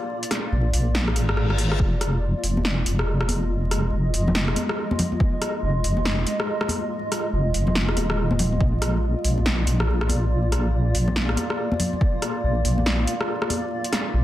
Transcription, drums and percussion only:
0.23 closed hi-hat soft
0.31 cross-stick medium
0.31 snare medium
0.31 closed hi-hat medium
0.73 open hi-hat medium
0.95 snare loud
1.08 cross-stick medium
1.16 closed hi-hat medium
1.29 cross-stick medium
1.37 cross-stick medium
1.50 cross-stick medium
1.58 open hi-hat medium
1.72 cross-stick medium
1.80 kick loud
2.01 cross-stick medium
2.01 closed hi-hat medium
2.44 open hi-hat medium
2.57 high conga medium
2.65 snare loud
2.86 closed hi-hat medium
2.99 cross-stick medium
3.21 cross-stick medium
3.29 open hi-hat medium
3.29 high conga medium
3.71 cross-stick medium
3.71 closed hi-hat medium
4.14 open hi-hat medium
4.27 high conga medium
4.27 low conga medium
4.35 snare loud
4.48 cross-stick medium
4.56 closed hi-hat medium
4.56 high conga medium
4.69 cross-stick medium
4.91 high conga medium
4.99 open hi-hat medium
4.99 low conga medium
5.12 high conga medium
5.20 kick loud
5.42 cross-stick medium
5.42 closed hi-hat medium
5.84 open hi-hat medium
5.97 high conga medium
6.05 snare loud
6.27 closed hi-hat medium
6.40 cross-stick medium
6.61 cross-stick medium
6.69 open hi-hat medium
6.69 high conga medium
7.12 cross-stick medium
7.12 closed hi-hat medium
7.54 open hi-hat medium
7.67 high conga medium
7.67 low conga medium
7.75 snare loud
7.89 cross-stick medium
7.97 closed hi-hat medium
7.97 high conga medium
8.10 cross-stick medium
8.31 high conga loud
8.39 open hi-hat medium
8.39 low conga medium
8.52 high conga medium
8.61 kick loud
8.82 cross-stick medium
8.82 closed hi-hat medium
9.24 open hi-hat medium
9.38 high conga medium
9.46 snare loud
9.67 closed hi-hat medium
9.80 cross-stick medium
10.01 cross-stick medium
10.09 open hi-hat medium
10.09 high conga medium
10.52 cross-stick medium
10.52 closed hi-hat medium
10.95 open hi-hat medium
11.08 high conga medium
11.08 low conga medium
11.16 snare loud
11.29 cross-stick medium
11.37 closed hi-hat medium
11.37 high conga medium
11.50 cross-stick medium
11.72 high conga medium
11.80 open hi-hat loud
11.80 low conga medium
11.93 high conga medium
12.01 kick loud
12.22 cross-stick medium
12.22 closed hi-hat medium
12.65 open hi-hat medium
12.78 high conga medium
12.86 snare loud
13.07 closed hi-hat medium
13.21 cross-stick medium
13.42 cross-stick medium
13.50 open hi-hat medium
13.50 high conga medium
13.84 closed hi-hat soft
13.93 cross-stick medium
13.93 snare medium
13.93 closed hi-hat medium

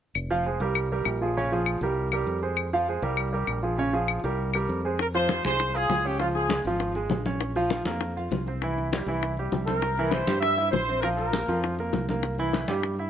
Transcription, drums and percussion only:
0.15 claves medium
0.75 claves medium
1.05 claves medium
1.66 claves medium
2.12 claves medium
2.57 claves medium
3.17 claves medium
3.47 claves medium
4.08 claves medium
4.54 claves medium
4.99 high bongo medium
4.99 high conga soft
5.14 high bongo soft
5.14 high conga soft
5.29 high bongo medium
5.29 high conga medium
5.45 high bongo soft
5.45 high conga medium
5.59 high bongo medium
5.59 high conga soft
5.74 high conga soft
5.90 high bongo soft
5.90 low bongo medium
5.90 high conga medium
6.05 high bongo soft
6.05 high conga soft
6.20 high bongo medium
6.20 high conga soft
6.35 high bongo soft
6.35 high conga soft
6.49 high bongo medium
6.49 high conga loud
6.65 high bongo soft
6.65 high conga soft
6.80 high bongo medium
6.80 high conga soft
6.95 high conga soft
7.10 high bongo soft
7.10 low bongo medium
7.10 high conga medium
7.26 high bongo soft
7.26 high conga medium
7.41 high bongo medium
7.41 high conga soft
7.56 high bongo soft
7.56 high conga soft
7.70 high bongo medium
7.70 high conga medium
7.85 high bongo soft
7.85 high conga medium
8.01 high bongo medium
8.01 high conga soft
8.17 high conga soft
8.32 high bongo soft
8.32 low bongo medium
8.32 high conga medium
8.47 high bongo soft
8.47 high conga soft
8.62 high bongo medium
8.62 high conga soft
8.78 high bongo soft
8.78 high conga soft
8.93 high bongo medium
8.93 high conga loud
9.07 high bongo soft
9.07 high conga soft
9.23 high bongo medium
9.23 high conga soft
9.37 high conga soft
9.52 high bongo soft
9.52 low bongo medium
9.52 high conga medium
9.67 high bongo soft
9.67 high conga medium
9.82 high bongo medium
9.82 high conga soft
9.97 high bongo soft
9.97 high conga soft
10.11 high bongo medium
10.11 high conga medium
10.27 high bongo soft
10.27 high conga medium
10.43 high bongo medium
10.43 high conga soft
10.59 high conga soft
10.73 high bongo soft
10.73 low bongo medium
10.73 high conga medium
10.88 high bongo soft
10.88 high conga soft
11.03 high bongo medium
11.03 high conga soft
11.18 high bongo soft
11.18 high conga soft
11.33 high bongo medium
11.33 high conga medium
11.48 high bongo soft
11.48 high conga soft
11.64 high bongo medium
11.64 high conga soft
11.79 high conga soft
11.93 high bongo soft
11.93 low bongo medium
11.93 high conga medium
12.09 high bongo soft
12.09 high conga medium
12.23 high bongo medium
12.23 high conga soft
12.38 high bongo soft
12.38 high conga soft
12.53 high bongo medium
12.53 high conga loud
12.68 high bongo soft
12.68 high conga medium
12.83 high bongo medium
12.83 high conga soft
12.99 high conga soft

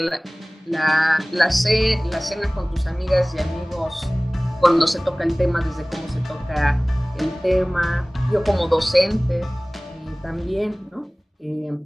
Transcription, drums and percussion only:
0.25 snare medium
0.40 snare soft
0.71 snare medium
0.87 snare loud
1.19 snare loud
1.34 snare medium
1.50 kick loud
1.50 closed hi-hat medium
1.81 open hi-hat medium
2.13 snare loud
2.13 clap loud
2.13 closed hi-hat loud
2.44 kick medium
2.44 closed hi-hat medium
2.76 kick loud
2.76 closed hi-hat medium
3.08 kick loud
3.08 open hi-hat medium
3.39 snare loud
3.39 clap medium
3.39 closed hi-hat medium
3.71 closed hi-hat medium
4.02 kick loud
4.02 closed hi-hat medium
4.34 open hi-hat medium
4.66 snare loud
4.66 clap loud
4.66 closed hi-hat loud
4.97 closed hi-hat medium
5.29 kick loud
5.29 closed hi-hat medium
5.61 kick medium
5.61 open hi-hat medium
5.93 snare loud
5.93 clap medium
5.93 closed hi-hat medium
6.25 closed hi-hat medium
6.56 kick loud
6.56 closed hi-hat medium
6.88 open hi-hat medium
7.20 snare loud
7.20 clap loud
7.20 closed hi-hat medium
7.51 kick medium
7.51 closed hi-hat medium
7.83 kick loud
7.83 closed hi-hat loud
8.15 kick loud
8.15 open hi-hat medium
8.46 snare loud
8.46 clap loud
8.46 closed hi-hat medium
8.79 closed hi-hat medium
9.10 kick loud
9.10 closed hi-hat medium
9.42 open hi-hat medium
9.74 snare loud
9.74 clap loud
9.74 closed hi-hat loud
10.06 open hi-hat medium
10.39 kick loud
10.39 snare medium
10.70 snare medium
11.02 snare medium
11.18 snare medium
11.34 snare loud
11.50 snare medium

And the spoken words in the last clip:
la, la, la, la cena con tus amigas y amigos, cuando se toca el tema, desde cómo se toca el tema, yo como docente eh, también, ¿no? Eh,